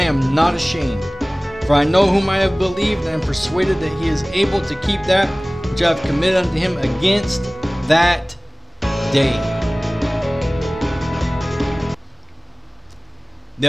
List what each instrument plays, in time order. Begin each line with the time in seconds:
Already playing: overdriven electric guitar B2 A3 F#4
0.00 picked electric bass B1, overdriven electric guitar B3, analog synth lead B4, kick, closed hi-hat
0.21 picked electric bass B1, overdriven electric guitar D#3, closed hi-hat
0.41 picked electric bass A2, overdriven electric guitar A3, kick, snare, closed hi-hat
0.61 picked electric bass E1, overdriven electric guitar F#4, closed hi-hat
0.81 picked electric bass F#1, overdriven electric guitar F#2, analog synth lead B4, kick, closed hi-hat
1.01 overdriven electric guitar F#4, closed hi-hat
1.21 picked electric bass F#1, overdriven electric guitar C#4, analog synth lead A4, kick, snare, closed hi-hat
1.41 overdriven electric guitar A3, analog synth lead A4, closed hi-hat
1.61 picked electric bass F#1, overdriven electric guitar C#4, kick, closed hi-hat
1.81 picked electric bass F#1, overdriven electric guitar F#3, closed hi-hat
2.01 picked electric bass E2, overdriven electric guitar A3, kick, snare, closed hi-hat
2.21 picked electric bass F#1, overdriven electric guitar F#4, closed hi-hat
2.41 picked electric bass E1, overdriven electric guitar E2, clean electric guitar F#3 B3 F#4, kick, closed hi-hat
2.45 analog synth lead G#4
2.62 clean electric guitar F#3 B3, overdriven electric guitar F#4, closed hi-hat
2.66 analog synth lead C#5
2.82 picked electric bass E1, clean electric guitar F#3 B3, overdriven electric guitar B3, analog synth lead B4, kick, snare, closed hi-hat
3.02 clean electric guitar F#3 B3, overdriven electric guitar G#3, closed hi-hat
3.22 picked electric bass E1, clean electric guitar F#3 B3, overdriven electric guitar B3, analog synth lead G#4, kick, closed hi-hat
3.42 picked electric bass E1, overdriven electric guitar E3, clean electric guitar F#3 B3 F#4, closed hi-hat
3.62 picked electric bass C#2, overdriven electric guitar G#3, kick, snare, closed hi-hat
3.83 picked electric bass E1, clean electric guitar F#3 B3, overdriven electric guitar F#4, closed hi-hat
4.03 picked electric bass E1, overdriven electric guitar E2, clean electric guitar F#3 B3 F#4, analog synth lead G#4, kick, closed hi-hat
4.24 clean electric guitar F#3 B3, overdriven electric guitar F#4, analog synth lead C#5, closed hi-hat
4.43 picked electric bass E1, clean electric guitar F#3 B3, overdriven electric guitar B3, analog synth lead B4, kick, snare, closed hi-hat
4.63 clean electric guitar F#3 B3, overdriven electric guitar G#3, closed hi-hat
4.83 picked electric bass E1, clean electric guitar F#3 B3 F#4, overdriven electric guitar B3, analog synth lead G#4, kick, closed hi-hat
5.03 picked electric bass E1, overdriven electric guitar E3, clean electric guitar F#3 B3, closed hi-hat
5.23 picked electric bass C#2, clean electric guitar F#3 B3, overdriven electric guitar G#3, kick, snare, closed hi-hat
5.44 picked electric bass E1, clean electric guitar F#3 B3, overdriven electric guitar F#4, closed hi-hat
5.64 picked electric bass B1, overdriven electric guitar B2, clean electric guitar F#3 B3 D#4, analog synth lead A4, kick, closed hi-hat
5.84 clean electric guitar F#3, overdriven electric guitar F#4, analog synth lead C#5, closed hi-hat
5.94 snare
6.03 picked electric bass B1, clean electric guitar F#3 B3, overdriven electric guitar B3, kick, snare, closed hi-hat
6.23 clean electric guitar F#3 B3, overdriven electric guitar A3, closed hi-hat
6.28 analog synth lead B4
6.43 picked electric bass B1, clean electric guitar F#3 B3, overdriven electric guitar B3, kick, closed hi-hat
6.63 picked electric bass B1, overdriven electric guitar D#3, clean electric guitar F#3 B3 D#4, closed hi-hat
6.83 picked electric bass A2, clean electric guitar F#3, overdriven electric guitar A3, kick, snare, closed hi-hat
7.03 picked electric bass B1, clean electric guitar F#3 B3, overdriven electric guitar F#4, closed hi-hat
7.23 picked electric bass B1, overdriven electric guitar B2, clean electric guitar F#3 B3 D#4, kick, closed hi-hat
7.43 clean electric guitar F#3 B3, overdriven electric guitar F#4, closed hi-hat
7.63 picked electric bass B1, overdriven electric guitar B3, clean electric guitar B3, kick, snare, closed hi-hat
7.83 clean electric guitar F#3 B3, overdriven electric guitar A3, closed hi-hat
8.02 kick, crash
8.82 picked electric bass A1, overdriven electric guitar A2 E3 A3 C#4 E4, clean electric guitar E3 A3 C#4 G#4, analog synth lead C#5, kick, crash
9.03 overdriven electric guitar A2 E3 A3 C#4 E4, clean electric guitar E3 A3 C#4 G#4, closed hi-hat
9.22 picked electric bass A1, overdriven electric guitar A2 E3 A3 C#4 E4, clean electric guitar E3 A3 C#4 G#4, analog synth lead E5, kick, snare, closed hi-hat
9.42 picked electric bass A1, overdriven electric guitar A2 E3 A3 C#4 E4, clean electric guitar E3 A3 C#4 G#4, closed hi-hat
9.61 picked electric bass A1, overdriven electric guitar A2 E3 A3 C#4 E4, clean electric guitar E3 A3 C#4 G#4, analog synth lead D#5, kick, closed hi-hat
9.82 picked electric bass A1, overdriven electric guitar A2 E3 A3 C#4 E4, clean electric guitar E3 A3 C#4 G#4, closed hi-hat
10.01 picked electric bass A1, overdriven electric guitar A2 E3 A3 C#4 E4, clean electric guitar E3 A3 C#4 G#4, kick, snare, closed hi-hat
10.22 picked electric bass E1, overdriven electric guitar E2 B2 E3 G#3 B3 E4, clean electric guitar D#3 B3 D#4 G#4, analog synth lead C#5, closed hi-hat
10.41 picked electric bass E1, overdriven electric guitar E2 B2 E3 G#3 B3 E4, clean electric guitar D#3 B3 D#4 G#4, analog synth lead B4, kick, closed hi-hat
10.61 overdriven electric guitar E2 B2 E3 G#3 B3 E4, clean electric guitar D#3 B3 D#4 G#4, analog synth lead A4, closed hi-hat
10.81 picked electric bass E1, overdriven electric guitar E2 B2 E3 G#3 B3 E4, clean electric guitar D#3 B3 D#4 G#4, analog synth lead B4, kick, snare, closed hi-hat
11.01 picked electric bass E1, overdriven electric guitar E2 B2 E3 G#3 B3 E4, clean electric guitar D#3 B3 D#4 G#4, closed hi-hat
11.11 snare
11.21 picked electric bass E1, overdriven electric guitar E2 B2 E3 G#3 B3 E4, clean electric guitar D#3 B3 D#4 G#4, analog synth lead B4, kick, closed hi-hat
11.40 picked electric bass E1, overdriven electric guitar E2 B2 E3 G#3 B3 E4, clean electric guitar D#3 B3 D#4 G#4, analog synth lead G#4, closed hi-hat
11.50 closed hi-hat
11.59 picked electric bass E1, overdriven electric guitar E2 B2 E3 G#3 B3 E4, clean electric guitar D#3 B3 D#4 G#4, kick, snare, closed hi-hat
11.79 picked electric bass E1, overdriven electric guitar E2 B2 E3 G#3 B3 E4, clean electric guitar D#3 B3 D#4 G#4, closed hi-hat
11.89 closed hi-hat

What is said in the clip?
am not ashamed. For I know whom I have believed, and I am persuaded that he is able to keep that which I have committed unto him against that day. The